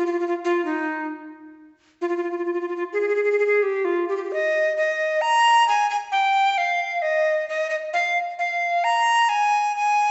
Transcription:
0, 0, Header, 1, 2, 480
1, 0, Start_track
1, 0, Tempo, 456274
1, 1392, Time_signature, 4, 2, 24, 8
1, 10632, End_track
2, 0, Start_track
2, 0, Title_t, "Recorder"
2, 0, Program_c, 0, 74
2, 66, Note_on_c, 0, 65, 77
2, 123, Note_off_c, 0, 65, 0
2, 131, Note_on_c, 0, 65, 64
2, 188, Note_off_c, 0, 65, 0
2, 207, Note_on_c, 0, 65, 72
2, 273, Note_off_c, 0, 65, 0
2, 293, Note_on_c, 0, 65, 61
2, 355, Note_off_c, 0, 65, 0
2, 470, Note_on_c, 0, 65, 83
2, 675, Note_off_c, 0, 65, 0
2, 686, Note_on_c, 0, 63, 68
2, 1126, Note_off_c, 0, 63, 0
2, 2119, Note_on_c, 0, 65, 77
2, 2193, Note_off_c, 0, 65, 0
2, 2199, Note_on_c, 0, 65, 56
2, 2273, Note_off_c, 0, 65, 0
2, 2282, Note_on_c, 0, 65, 60
2, 2344, Note_off_c, 0, 65, 0
2, 2350, Note_on_c, 0, 65, 53
2, 2426, Note_off_c, 0, 65, 0
2, 2432, Note_on_c, 0, 65, 57
2, 2499, Note_off_c, 0, 65, 0
2, 2505, Note_on_c, 0, 65, 44
2, 2573, Note_off_c, 0, 65, 0
2, 2579, Note_on_c, 0, 65, 50
2, 2661, Note_off_c, 0, 65, 0
2, 2668, Note_on_c, 0, 65, 50
2, 2742, Note_off_c, 0, 65, 0
2, 2748, Note_on_c, 0, 65, 59
2, 2817, Note_off_c, 0, 65, 0
2, 2827, Note_on_c, 0, 65, 53
2, 2902, Note_off_c, 0, 65, 0
2, 2908, Note_on_c, 0, 65, 67
2, 2983, Note_off_c, 0, 65, 0
2, 3081, Note_on_c, 0, 68, 94
2, 3157, Note_off_c, 0, 68, 0
2, 3167, Note_on_c, 0, 68, 68
2, 3237, Note_off_c, 0, 68, 0
2, 3246, Note_on_c, 0, 68, 77
2, 3310, Note_off_c, 0, 68, 0
2, 3322, Note_on_c, 0, 68, 63
2, 3396, Note_off_c, 0, 68, 0
2, 3407, Note_on_c, 0, 68, 75
2, 3476, Note_off_c, 0, 68, 0
2, 3491, Note_on_c, 0, 68, 74
2, 3552, Note_off_c, 0, 68, 0
2, 3564, Note_on_c, 0, 68, 85
2, 3634, Note_off_c, 0, 68, 0
2, 3644, Note_on_c, 0, 68, 73
2, 3816, Note_on_c, 0, 67, 87
2, 3832, Note_off_c, 0, 68, 0
2, 4048, Note_on_c, 0, 65, 81
2, 4063, Note_off_c, 0, 67, 0
2, 4282, Note_off_c, 0, 65, 0
2, 4301, Note_on_c, 0, 67, 71
2, 4369, Note_off_c, 0, 67, 0
2, 4387, Note_on_c, 0, 67, 55
2, 4449, Note_off_c, 0, 67, 0
2, 4465, Note_on_c, 0, 67, 61
2, 4521, Note_off_c, 0, 67, 0
2, 4525, Note_on_c, 0, 67, 55
2, 4542, Note_on_c, 0, 75, 88
2, 4547, Note_off_c, 0, 67, 0
2, 4977, Note_off_c, 0, 75, 0
2, 5019, Note_on_c, 0, 75, 90
2, 5486, Note_on_c, 0, 82, 110
2, 5501, Note_off_c, 0, 75, 0
2, 5961, Note_off_c, 0, 82, 0
2, 5978, Note_on_c, 0, 80, 100
2, 6191, Note_off_c, 0, 80, 0
2, 6209, Note_on_c, 0, 80, 100
2, 6272, Note_off_c, 0, 80, 0
2, 6436, Note_on_c, 0, 79, 98
2, 6920, Note_on_c, 0, 77, 87
2, 6936, Note_off_c, 0, 79, 0
2, 7385, Note_on_c, 0, 75, 96
2, 7401, Note_off_c, 0, 77, 0
2, 7869, Note_off_c, 0, 75, 0
2, 7879, Note_on_c, 0, 75, 86
2, 8095, Note_off_c, 0, 75, 0
2, 8101, Note_on_c, 0, 75, 87
2, 8165, Note_off_c, 0, 75, 0
2, 8347, Note_on_c, 0, 77, 93
2, 8609, Note_off_c, 0, 77, 0
2, 8824, Note_on_c, 0, 77, 89
2, 9301, Note_on_c, 0, 82, 101
2, 9317, Note_off_c, 0, 77, 0
2, 9773, Note_on_c, 0, 80, 96
2, 9789, Note_off_c, 0, 82, 0
2, 10260, Note_off_c, 0, 80, 0
2, 10270, Note_on_c, 0, 80, 103
2, 10632, Note_off_c, 0, 80, 0
2, 10632, End_track
0, 0, End_of_file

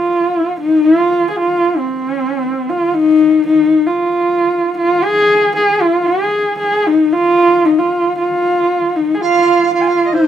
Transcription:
0, 0, Header, 1, 3, 480
1, 0, Start_track
1, 0, Tempo, 523104
1, 782, Time_signature, 4, 2, 24, 8
1, 9431, End_track
2, 0, Start_track
2, 0, Title_t, "Dizi"
2, 0, Program_c, 0, 73
2, 8455, Note_on_c, 0, 77, 89
2, 8906, Note_off_c, 0, 77, 0
2, 8936, Note_on_c, 0, 77, 72
2, 9000, Note_on_c, 0, 80, 62
2, 9014, Note_off_c, 0, 77, 0
2, 9059, Note_on_c, 0, 77, 73
2, 9072, Note_off_c, 0, 80, 0
2, 9220, Note_on_c, 0, 75, 64
2, 9234, Note_off_c, 0, 77, 0
2, 9296, Note_on_c, 0, 72, 81
2, 9310, Note_off_c, 0, 75, 0
2, 9431, Note_off_c, 0, 72, 0
2, 9431, End_track
3, 0, Start_track
3, 0, Title_t, "Horsehead fiddle"
3, 0, Program_c, 1, 110
3, 0, Note_on_c, 1, 65, 86
3, 517, Note_off_c, 1, 65, 0
3, 552, Note_on_c, 1, 63, 92
3, 779, Note_on_c, 1, 65, 103
3, 793, Note_off_c, 1, 63, 0
3, 1187, Note_off_c, 1, 65, 0
3, 1192, Note_on_c, 1, 68, 68
3, 1256, Note_on_c, 1, 65, 102
3, 1269, Note_off_c, 1, 68, 0
3, 1626, Note_on_c, 1, 60, 89
3, 1640, Note_off_c, 1, 65, 0
3, 2469, Note_on_c, 1, 65, 92
3, 2483, Note_off_c, 1, 60, 0
3, 2698, Note_on_c, 1, 63, 110
3, 2712, Note_off_c, 1, 65, 0
3, 3175, Note_off_c, 1, 63, 0
3, 3183, Note_on_c, 1, 63, 102
3, 3543, Note_on_c, 1, 65, 92
3, 3557, Note_off_c, 1, 63, 0
3, 4378, Note_off_c, 1, 65, 0
3, 4385, Note_on_c, 1, 65, 99
3, 4618, Note_on_c, 1, 68, 116
3, 4632, Note_off_c, 1, 65, 0
3, 5096, Note_off_c, 1, 68, 0
3, 5101, Note_on_c, 1, 68, 109
3, 5334, Note_on_c, 1, 65, 94
3, 5347, Note_off_c, 1, 68, 0
3, 5568, Note_on_c, 1, 68, 101
3, 5582, Note_off_c, 1, 65, 0
3, 6039, Note_off_c, 1, 68, 0
3, 6045, Note_on_c, 1, 68, 103
3, 6298, Note_on_c, 1, 63, 98
3, 6312, Note_off_c, 1, 68, 0
3, 6536, Note_on_c, 1, 65, 114
3, 6550, Note_off_c, 1, 63, 0
3, 7020, Note_on_c, 1, 63, 93
3, 7033, Note_off_c, 1, 65, 0
3, 7141, Note_on_c, 1, 65, 91
3, 7155, Note_off_c, 1, 63, 0
3, 7500, Note_off_c, 1, 65, 0
3, 7509, Note_on_c, 1, 65, 99
3, 8223, Note_on_c, 1, 63, 86
3, 8236, Note_off_c, 1, 65, 0
3, 8393, Note_on_c, 1, 68, 68
3, 8406, Note_off_c, 1, 63, 0
3, 8458, Note_on_c, 1, 65, 107
3, 8472, Note_off_c, 1, 68, 0
3, 8933, Note_off_c, 1, 65, 0
3, 8938, Note_on_c, 1, 65, 99
3, 9309, Note_on_c, 1, 60, 92
3, 9323, Note_off_c, 1, 65, 0
3, 9431, Note_off_c, 1, 60, 0
3, 9431, End_track
0, 0, End_of_file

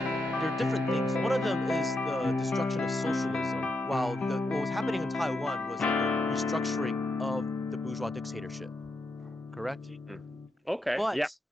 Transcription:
0, 0, Header, 1, 3, 480
1, 0, Start_track
1, 0, Key_signature, -1, "minor"
1, 0, Tempo, 544959
1, 533, Time_signature, 3, 2, 24, 8
1, 2454, Tempo, 576369
1, 3894, Tempo, 643777
1, 4854, Tempo, 684151
1, 8686, End_track
2, 0, Start_track
2, 0, Title_t, "Felt piano"
2, 0, Program_c, 0, 0
2, 773, Note_on_c, 0, 72, 48
2, 995, Note_off_c, 0, 72, 0
2, 1008, Note_on_c, 0, 72, 43
2, 1489, Note_off_c, 0, 72, 0
2, 1490, Note_on_c, 0, 76, 49
2, 1970, Note_off_c, 0, 76, 0
2, 8686, End_track
3, 0, Start_track
3, 0, Title_t, "Clean electric guitar"
3, 0, Program_c, 1, 27
3, 0, Note_on_c, 1, 48, 45
3, 0, Note_on_c, 1, 55, 41
3, 0, Note_on_c, 1, 60, 42
3, 51, Note_on_c, 1, 64, 42
3, 292, Note_on_c, 1, 67, 36
3, 529, Note_off_c, 1, 48, 0
3, 533, Note_on_c, 1, 48, 51
3, 771, Note_off_c, 1, 55, 0
3, 774, Note_on_c, 1, 55, 42
3, 1014, Note_off_c, 1, 64, 0
3, 1018, Note_on_c, 1, 64, 39
3, 1252, Note_off_c, 1, 60, 0
3, 1256, Note_on_c, 1, 60, 40
3, 1491, Note_off_c, 1, 64, 0
3, 1495, Note_on_c, 1, 64, 39
3, 1730, Note_off_c, 1, 67, 0
3, 1734, Note_on_c, 1, 67, 37
3, 1972, Note_off_c, 1, 48, 0
3, 1975, Note_on_c, 1, 48, 42
3, 2216, Note_off_c, 1, 55, 0
3, 2220, Note_on_c, 1, 55, 44
3, 2454, Note_off_c, 1, 64, 0
3, 2457, Note_on_c, 1, 64, 41
3, 2683, Note_off_c, 1, 60, 0
3, 2686, Note_on_c, 1, 60, 41
3, 2909, Note_off_c, 1, 64, 0
3, 2919, Note_on_c, 1, 64, 40
3, 2920, Note_off_c, 1, 67, 0
3, 3155, Note_on_c, 1, 67, 37
3, 3158, Note_off_c, 1, 48, 0
3, 3398, Note_on_c, 1, 48, 39
3, 3401, Note_off_c, 1, 55, 0
3, 3643, Note_on_c, 1, 55, 36
3, 3879, Note_off_c, 1, 64, 0
3, 3889, Note_on_c, 1, 64, 37
3, 3894, Note_off_c, 1, 60, 0
3, 4125, Note_on_c, 1, 60, 33
3, 4356, Note_off_c, 1, 64, 0
3, 4360, Note_off_c, 1, 67, 0
3, 4365, Note_on_c, 1, 64, 36
3, 4604, Note_off_c, 1, 48, 0
3, 4605, Note_on_c, 1, 67, 32
3, 4849, Note_on_c, 1, 38, 42
3, 4851, Note_off_c, 1, 55, 0
3, 4854, Note_off_c, 1, 60, 0
3, 4854, Note_on_c, 1, 45, 48
3, 4855, Note_off_c, 1, 67, 0
3, 4856, Note_off_c, 1, 64, 0
3, 4861, Note_on_c, 1, 50, 54
3, 4867, Note_on_c, 1, 57, 52
3, 4872, Note_on_c, 1, 60, 49
3, 4874, Note_on_c, 1, 65, 54
3, 8106, Note_off_c, 1, 38, 0
3, 8110, Note_off_c, 1, 45, 0
3, 8117, Note_off_c, 1, 50, 0
3, 8123, Note_off_c, 1, 57, 0
3, 8129, Note_off_c, 1, 60, 0
3, 8131, Note_off_c, 1, 65, 0
3, 8686, End_track
0, 0, End_of_file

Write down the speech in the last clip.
there are different things. One of them is the destruction of socialism, while the what was happening in Taiwan was like a restructuring of the bourgeois dictatorship. Correct? Mm. Okay. But yeah.